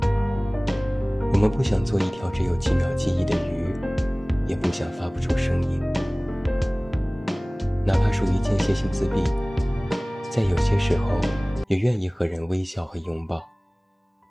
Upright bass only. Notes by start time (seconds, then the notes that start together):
0.03 G1
1.54 muted upright bass stroke
1.66 A#1
2.34 E1
2.66 F1
4.30 G1
5.16 E1
5.30 F1
6.81 muted upright bass stroke
6.94 G1
7.61 F#1
7.94 G1
9.58 F1
10.43 F#1
10.58 G1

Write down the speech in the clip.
我们不想做一条只有几秒记忆的鱼，也不想发不出声音。哪怕属于间歇性自闭，在有些时候也愿意和人微笑和拥抱。